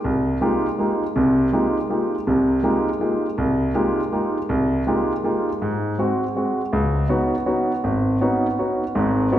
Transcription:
0.04 0.36 C2 medium
0.41 0.65 G#3 medium
0.41 0.65 A#3 medium
0.41 0.65 D#4 medium
0.41 0.66 F4 soft
0.41 0.66 G4 medium
0.78 1.02 G#3 soft
0.78 1.03 A#3 soft
0.78 1.03 D#4 soft
0.78 1.03 F4 soft
0.78 1.03 G4 soft
1.16 1.47 C2 medium
1.16 1.47 C3 medium
1.52 1.77 G#3 medium
1.52 1.77 A#3 soft
1.52 1.77 D#4 soft
1.52 1.77 F4 soft
1.52 1.77 G4 medium
1.90 2.14 G#3 soft
1.90 2.14 A#3 soft
1.90 2.14 D#4 soft
1.90 2.14 F4 soft
1.90 2.14 G4 soft
2.27 2.59 C2 medium
2.27 2.59 C3 medium
2.63 2.88 G#3 medium
2.63 2.88 A#3 soft
2.63 2.88 D#4 soft
2.63 2.88 F4 soft
2.63 2.88 G4 medium
3.00 3.25 G#3 soft
3.00 3.25 A#3 soft
3.00 3.25 D#4 soft
3.00 3.25 F4 soft
3.00 3.25 G4 soft
3.38 3.70 C2 medium
3.74 3.99 G#3 medium
3.74 3.99 A#3 soft
3.74 4.00 D#4 soft
3.74 3.99 F4 medium
3.74 4.00 G4 medium
4.12 4.37 G#3 soft
4.12 4.37 A#3 soft
4.12 4.37 D#4 soft
4.12 4.37 F4 soft
4.12 4.37 G4 medium
4.49 4.81 C2 medium
4.87 5.11 G#3 medium
4.87 5.11 A#3 soft
4.87 5.11 D#4 soft
4.87 5.12 F4 medium
4.87 5.12 G4 medium
5.24 5.48 G#3 soft
5.24 5.48 A#3 soft
5.24 5.49 D#4 soft
5.24 5.49 F4 soft
5.24 5.49 G4 medium
5.62 5.93 G#2 medium
5.98 6.23 G#3 soft
5.98 6.23 C4 medium
5.98 6.23 F#4 medium
6.36 6.60 G#3 soft
6.36 6.60 C4 soft
6.36 6.61 F#4 soft
6.73 7.04 C#2 medium
7.09 7.34 B3 medium
7.09 7.34 C#4 soft
7.09 7.34 D#4 soft
7.09 7.34 F#4 medium
7.46 7.71 B3 soft
7.46 7.71 C#4 soft
7.46 7.71 D#4 soft
7.46 7.71 F#4 medium
7.84 8.16 G#1 medium
8.21 8.46 B3 medium
8.21 8.46 C#4 medium
8.21 8.46 D#4 medium
8.21 8.46 F#4 medium
8.59 8.83 B3 soft
8.59 8.83 C#4 soft
8.59 8.83 D#4 soft
8.59 8.83 F#4 medium
8.95 9.27 G#1 medium
8.95 9.27 G#2 medium
9.32 9.38 B3 medium
9.32 9.38 C#4 medium
9.32 9.38 D#4 medium
9.32 9.38 F#4 medium

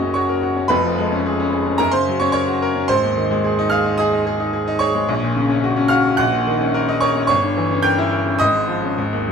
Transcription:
0.00 0.66 F#1 medium
0.00 0.67 F#2 medium
0.00 0.73 C#3 medium
0.00 0.73 A#3 medium
0.00 0.02 C#4 medium
0.00 0.24 C#4 medium
0.00 0.16 F#4 medium
0.00 0.29 A#4 medium
0.00 0.15 C#5 medium
0.00 0.11 D#5 loud
0.00 0.72 F#5 medium
0.00 0.14 C#6 loud
0.00 0.14 D#6 loud
0.00 0.73 F#6 loud
0.14 0.38 F#4 medium
0.14 0.66 C#5 medium
0.14 0.70 C#6 loud
0.29 0.51 A#4 medium
0.43 0.65 F#4 medium
0.56 0.70 C#4 medium
0.68 1.77 F1 medium
0.68 1.77 F2 loud
0.68 1.76 B4 medium
0.68 1.79 B5 loud
0.84 1.06 F3 medium
0.98 1.20 G#3 medium
1.12 1.34 C#4 medium
1.26 1.48 G#4 medium
1.40 1.61 C#4 medium
1.52 1.75 G#4 medium
1.67 1.81 C#4 medium
1.78 2.86 F#2 medium
1.78 1.93 A#4 medium
1.78 1.93 A#5 loud
1.91 2.16 C#3 medium
1.91 2.19 C5 medium
1.91 2.20 C6 loud
2.08 2.30 F#3 medium
2.20 2.43 C#4 medium
2.20 2.32 C#5 medium
2.20 2.31 C#6 loud
2.32 2.57 A#4 medium
2.32 2.85 C#5 loud
2.32 2.88 C#6 loud
2.48 2.70 F#4 medium
2.62 2.84 A#4 medium
2.76 2.89 C#4 medium
2.88 5.05 G#1 medium
2.88 3.67 C5 loud
2.88 3.71 C6 loud
3.03 3.25 D#2 medium
3.17 3.38 D#3 medium
3.31 3.52 G#3 medium
3.44 3.66 G#4 medium
3.59 3.80 D#4 loud
3.70 3.94 G#4 medium
3.70 3.97 F5 medium
3.70 3.98 F6 loud
3.86 4.07 D#4 medium
3.98 4.21 G#4 loud
3.98 4.77 D#5 medium
3.98 4.80 D#6 loud
4.13 4.34 D#4 medium
4.27 4.48 G#4 medium
4.40 4.62 D#4 medium
4.53 4.75 G#4 medium
4.68 4.89 D#4 loud
4.79 5.03 G#4 medium
4.79 5.86 C#5 loud
4.79 5.89 C#6 loud
4.95 5.08 G#3 medium
5.09 6.15 A#1 loud
5.23 5.45 A#2 medium
5.36 5.58 C#3 medium
5.49 5.71 C#4 medium
5.64 5.85 F#4 medium
5.77 5.99 C#4 medium
5.88 6.12 F#4 medium
5.88 6.15 F5 loud
5.88 6.17 F6 loud
6.05 6.18 C#4 medium
6.17 7.26 A#1 loud
6.17 6.97 F#5 loud
6.17 7.01 F#6 loud
6.33 6.54 A#2 medium
6.47 6.68 D#3 medium
6.61 6.82 C#4 medium
6.74 6.96 A#4 medium
6.88 7.10 D#4 medium
7.01 7.24 A#4 medium
7.01 7.27 C#5 medium
7.01 7.26 C#6 loud
7.16 7.29 C#4 medium
7.27 8.38 G1 loud
7.27 7.80 C#5 loud
7.27 7.84 C#6 loud
7.43 7.65 G2 medium
7.57 7.79 E3 medium
7.71 7.93 C#4 medium
7.82 8.07 A#4 medium
7.82 8.37 G5 loud
7.82 8.40 G6 loud
7.98 8.21 E4 medium
8.13 8.35 A#4 medium
8.27 8.41 C#4 medium
8.39 8.96 G#1 medium
8.39 9.32 D#5 loud
8.39 9.32 D#6 loud
8.55 8.78 G#2 medium
8.68 8.92 F3 medium
8.83 8.98 C#4 medium
8.98 9.32 G#1 loud
9.13 9.32 D#2 medium
9.27 9.32 F#3 medium

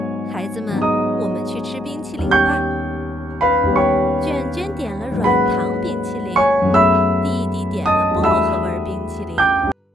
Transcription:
0.00 0.68 G#2 soft
0.00 0.70 F#3 soft
0.00 0.73 B3 soft
0.00 0.75 D#4 soft
0.00 0.77 G#4 soft
0.00 0.78 C#5 medium
0.00 0.78 G#5 medium
0.00 0.81 C#6 medium
0.69 2.21 G#2 soft
0.69 2.23 F#3 soft
0.75 2.23 B3 soft
0.75 2.26 D#4 soft
0.80 2.27 G#4 soft
0.80 2.28 D#5 medium
0.80 2.28 A#5 medium
0.80 2.32 D#6 medium
2.19 3.62 D#2 medium
2.19 3.65 G3 soft
2.25 3.68 B3 soft
2.25 3.70 C#4 soft
2.30 3.72 G4 soft
2.30 3.37 G5 medium
2.30 3.37 C#6 medium
2.30 3.41 G6 loud
3.41 3.75 B4 medium
3.41 3.75 F5 medium
3.41 3.77 B5 loud
3.63 5.14 D#2 soft
3.63 5.16 G3 soft
3.69 5.17 B3 soft
3.69 5.19 C#4 soft
3.75 5.20 G4 soft
3.75 4.84 C#5 medium
3.75 4.84 G5 medium
3.75 4.87 C#6 medium
5.12 6.64 G#2 medium
5.12 6.63 F#3 soft
5.18 6.67 A#3 soft
5.18 6.68 C#4 soft
5.23 6.70 G#4 soft
5.23 6.34 B4 medium
5.23 6.34 F#5 medium
5.23 6.37 B5 medium
6.36 6.72 C#5 medium
6.36 6.72 G#5 medium
6.36 6.74 C#6 loud
6.62 8.14 F#2 medium
6.62 8.15 F#3 soft
6.67 8.15 A3 soft
6.67 8.18 B3 soft
6.73 8.20 G#4 soft
6.73 7.82 E5 medium
6.73 7.83 B5 medium
6.73 7.86 E6 loud
7.86 8.22 D#5 medium
7.86 8.22 A5 medium
7.86 8.24 D#6 loud
8.11 9.65 E2 soft
8.11 9.65 G3 soft
8.16 9.68 A3 soft
8.16 9.70 D4 soft
8.22 9.71 F#4 soft
8.22 9.36 E5 medium
8.22 9.35 B5 medium
8.22 9.39 E6 medium
9.38 9.72 G5 medium
9.38 9.72 D6 medium
9.38 9.72 G6 loud
9.63 9.72 D2 soft
9.63 9.72 G3 soft

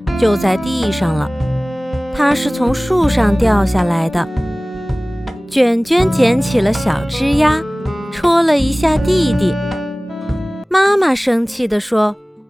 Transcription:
0.07 1.36 D2 loud
0.07 2.25 F3 medium
0.07 2.26 A3 medium
0.07 2.27 C4 medium
0.07 0.47 F4 medium
0.07 cajon bass loud
0.12 2.28 E5 medium
0.29 cajon slap soft
0.46 0.78 E4 medium
0.46 cajon slap soft
0.82 1.16 D4 medium
0.82 cajon slap medium
0.82 cajon slap loud
1.04 cajon slap soft
1.18 3.01 C4 medium
1.18 cajon slap soft
1.40 1.55 C2 medium
1.40 cajon bass medium
1.56 cajon slap soft
1.77 cajon slap soft
1.93 cajon bass medium
2.29 3.04 F3 soft
2.29 3.02 A3 soft
2.29 3.05 C4 soft
2.29 3.05 E4 medium
2.29 cajon slap medium
2.29 cajon slap loud
2.52 cajon slap soft
2.67 3.02 A#1 medium
2.67 cajon slap soft
2.88 cajon slap soft
3.02 3.74 B1 loud
3.02 5.95 F#3 medium
3.02 5.96 A3 medium
3.02 5.97 C#5 medium
3.02 cajon bass loud
3.06 3.38 D4 loud
3.06 5.98 D4 medium
3.41 3.75 F#4 medium
3.41 cajon bass loud
3.79 4.12 D4 medium
3.79 cajon slap medium
3.79 cajon slap loud
4.00 cajon slap soft
4.15 5.45 F#4 medium
4.15 cajon slap soft
4.37 4.51 A1 medium
4.37 cajon bass medium
4.53 cajon slap soft
4.73 muted upright bass stroke soft
4.73 cajon slap soft
4.89 5.24 A1 medium
4.89 cajon bass medium
5.27 cajon slap medium
5.27 cajon slap loud
5.49 cajon slap soft
5.64 cajon slap soft
5.85 cajon slap soft
5.98 7.29 B1 loud
5.98 8.54 F#3 medium
5.98 8.55 B3 medium
5.98 6.34 E4 medium
5.98 cajon bass loud
6.02 8.57 D3 medium
6.02 8.56 C#5 medium
6.22 cajon slap soft
6.38 6.71 D4 medium
6.38 cajon slap soft
6.75 7.08 C#4 medium
6.75 cajon slap medium
6.75 cajon slap loud
6.97 cajon slap soft
7.11 7.45 B3 medium
7.11 cajon slap soft
7.33 7.47 A1 medium
7.33 cajon bass medium
7.48 7.88 A3 medium
7.48 cajon bass medium
7.69 cajon slap soft
7.85 8.19 G#3 medium
7.85 cajon bass medium
8.23 cajon slap medium
8.23 cajon slap loud
8.45 cajon slap soft
8.59 8.94 A#1 medium
8.59 8.94 F#3 soft
8.59 8.96 A3 soft
8.59 8.97 C#4 soft
8.59 8.98 D4 medium
8.59 cajon slap soft
8.81 cajon slap soft
8.95 9.66 B1 loud
8.95 10.64 F#3 medium
8.95 10.64 A3 medium
8.95 10.04 D4 loud
8.95 10.64 C#5 medium
8.95 cajon bass loud
9.01 10.64 D4 medium
9.18 cajon slap soft
9.33 cajon bass loud
9.71 cajon slap medium
9.71 cajon slap loud
9.93 cajon slap soft
10.08 10.64 E4 medium
10.08 cajon slap soft
10.29 10.44 A1 medium
10.29 cajon bass medium
10.45 cajon slap soft

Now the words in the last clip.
就在地上了，它是从树上掉下来的。卷卷捡起了小枝丫，戳了一下弟弟。妈妈生气地说